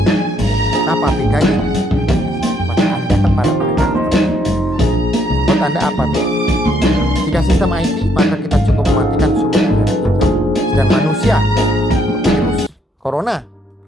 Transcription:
Already playing: F3 A#3 D4 G#4 G#5
0.06 snare, closed hi-hat, muted conga
0.39 G#1 A#5, open hi-hat, muted conga, low conga
0.72 F3 A#3 D4 G#4, closed hi-hat
1.07 G5, muted fingered electric bass stroke, kick, closed hi-hat
1.24 G#1, high conga
1.40 E1 F#3 C#4 E4 G4 F#5, snare, closed hi-hat, muted conga
1.48 G#4
1.57 E1, high conga
1.74 closed hi-hat, muted conga, low conga
1.91 A#1 G5, kick
2.07 D#2 F3 C4 D#4 G4, kick, closed hi-hat, muted conga, low conga
2.42 C6, closed hi-hat, muted conga, high conga
2.59 F2
2.77 snare, closed hi-hat
3.10 G2, kick, closed hi-hat, low conga
3.27 kick
3.42 D#3 F3 C4 D#4 F4 G4, closed hi-hat
3.60 A#3 G4
3.77 D#2 D4 A#4, kick, closed hi-hat
3.95 D#4 C5, high conga
4.12 D#2, snare, closed hi-hat
4.28 high conga
4.45 F1, closed hi-hat, low conga
4.73 A5
4.78 A#1 F3 A#3 D4 G#4 A#5, kick, closed hi-hat, muted conga, low conga
5.13 closed hi-hat, high conga
5.30 C2
5.48 snare, closed hi-hat, muted conga
5.80 muted fingered electric bass stroke, closed hi-hat, muted conga, low conga
5.98 D2
6.13 F3 A#3 D4 G#4 D6, closed hi-hat
6.48 G#5, muted fingered electric bass stroke, kick, closed hi-hat
6.65 D2 C6, high conga
6.81 C2 E3 C4 D4 A#4, snare, closed hi-hat, muted conga
6.99 C2, high conga
7.16 closed hi-hat, muted conga, low conga
7.33 C2 A#5, kick
7.48 F1 F3 C#4 D#4 G#4 A5, kick, closed hi-hat, muted conga, low conga
7.57 A4
7.84 closed hi-hat, muted conga, high conga
8.01 F#1
8.19 snare, closed hi-hat, muted conga
8.51 G#1 F5, kick, closed hi-hat, muted conga, low conga
8.68 D#5, kick
8.85 F3 C#4 D#4 G#4 F5, kick, closed hi-hat, muted conga
8.93 A4
9.03 F#5
9.19 kick, closed hi-hat, muted conga
9.36 G#5, high conga
9.53 A5, muted fingered electric bass stroke, snare, closed hi-hat
9.70 G#1 A4 D#5 B5, high conga
9.87 F4 B4, closed hi-hat, low conga
10.04 F#1 D#4 A4
10.19 F1 F3 A#3 D4 G#4, kick, closed hi-hat, muted conga, low conga
10.55 G#5, closed hi-hat, muted conga, high conga
10.73 G1
10.89 F6, snare, closed hi-hat
11.23 G#1 A#5, closed hi-hat, low conga
11.55 F3 A#3 D4 G#4, closed hi-hat, muted conga
11.91 G5, kick, closed hi-hat, muted conga
12.08 high conga
12.23 E1 F#3 C#4 E4 G#4 F#5, snare, closed hi-hat
12.42 E1, high conga
12.58 closed hi-hat, muted conga, low conga

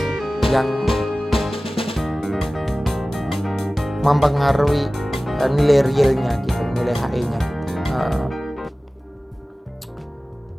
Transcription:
Already playing: G1 D#3 A#3 C#4 G4 A#4
0.15 D#3 G#3 C4 D#4 G#4
0.19 G#4
0.42 G#1 G#3 C4 D#4, kick, snare, crash
0.87 G#1 G#3 C4 D#4 C5, kick, snare
1.32 G#1 G#3 C4 D#4 C5 G#5, kick, snare, crash
1.52 snare
1.64 snare
1.77 snare
1.87 snare
1.96 D#2 D#3 G3 A#3 D#4 G4 D#5, kick, closed hi-hat
2.23 G2, closed hi-hat
2.31 A#3 D#4 G4 D#5
2.41 D#2, kick, cross-stick, closed hi-hat
2.54 A#3 D#4 G4 D#5
2.67 C2, kick, closed hi-hat
2.85 A#1 A#3 D#4 G4 C5, kick, closed hi-hat
3.12 A#3 D#4 G4 D#5, closed hi-hat
3.32 G2, cross-stick, closed hi-hat
3.44 A#3 D#4 G4 A#4
3.58 closed hi-hat
3.77 G#1 G#2 D#3 G#3 C4 D#4 G#4 D#5, kick, closed hi-hat
4.03 D#2, closed hi-hat
4.12 C4 D#4 G#4 F5
4.22 C#2, kick, cross-stick, closed hi-hat
4.35 C4 D#4 G#4 A#4, cross-stick
4.48 C2, kick, closed hi-hat
4.67 G#1 G#2 D#3 F#3 G#3 C4 D#4 F4 F#4 G#4 D#5, kick, closed hi-hat
4.73 F#4
4.94 C4 F#4 G#4 A#4, closed hi-hat
5.13 B1, cross-stick, closed hi-hat
5.26 C4 F#4 G#4 D#5
5.39 C2, cross-stick, closed hi-hat
5.57 C#2 C#3 F3 G#3 C#4 F4 G#4 F5, kick, closed hi-hat
5.84 A#1, closed hi-hat
5.94 C#4 F4 G#4 G5
6.03 C2 C4 G#4, kick, cross-stick, closed hi-hat
6.16 C#4 F4 G#4 F5
6.30 F4 C#5, kick, closed hi-hat
6.49 A#1 A#2 F3 G#3 A#3 D4 G#4 A#4 F5, kick, closed hi-hat
6.76 D4 G#4 A#4 F5, closed hi-hat
6.95 C#2 C5 G#5, cross-stick, closed hi-hat
7.21 D2 G#4 F5, closed hi-hat
7.39 D#2 D#3 G3 A#3 D#4 G4 A#4 G5, kick, closed hi-hat
7.67 F2, closed hi-hat
7.75 D#4 G4 A#4 F5
7.85 D#2, kick, cross-stick, closed hi-hat
7.98 D#4 G4 A#4 D#5, cross-stick
8.12 C2, kick, closed hi-hat
8.30 D#4 G4 A#4 G5
8.56 A#3 D#4 G4 A#4 C5

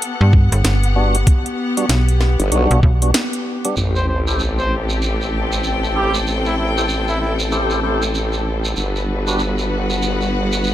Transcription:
Already playing: B3 G4 A4 F#5
0.02 closed hi-hat
0.21 G2
0.33 kick
0.52 G1, cross-stick, closed hi-hat
0.64 G1, snare, closed hi-hat
0.83 closed hi-hat
0.96 G3 B3 D4 F#4
1.15 closed hi-hat
1.27 kick, closed hi-hat
1.46 closed hi-hat
1.77 G3 B3 D4 F#4, closed hi-hat
1.89 B1, snare, closed hi-hat
2.09 closed hi-hat
2.21 cross-stick, snare
2.40 G1, closed hi-hat
2.52 B1 G3 B3 D4 F#4, closed hi-hat
2.71 B1, closed hi-hat
2.83 B1, kick
3.02 G3 B3 D4 F#4, closed hi-hat
3.14 snare, closed hi-hat
3.33 closed hi-hat
3.65 G3 B3 D4 G4, closed hi-hat
3.77 A1 A3 C4 G4, sub drop, shekere
3.96 A4 C5, shekere
4.08 C5
4.27 E4 G4 A4 C5, shekere
4.39 shekere
4.59 C5, shekere
4.72 G5
4.89 shekere
5.02 shekere
5.21 shekere
5.52 shekere
5.64 shekere
5.84 shekere
5.96 E4 G4 A4 C5
6.14 shekere
6.27 A4, shekere
6.46 E4, shekere
6.58 E4
6.77 E4 G4 A4 C5, shekere
6.89 shekere
7.08 E4, shekere
7.21 E4
7.39 shekere
7.52 E4 G4 A4 C5, shekere
7.70 shekere
7.83 E4 G4 A4 C5
8.02 shekere
8.15 shekere
8.33 shekere
8.64 shekere
8.76 G1 G3 B3 F#4 B4, shekere
8.96 shekere
9.07 G3
9.27 D4 F#4 G4 B4, shekere
9.39 F#5, shekere
9.59 shekere
9.90 shekere
10.02 shekere
10.21 shekere
10.52 shekere
10.64 shekere

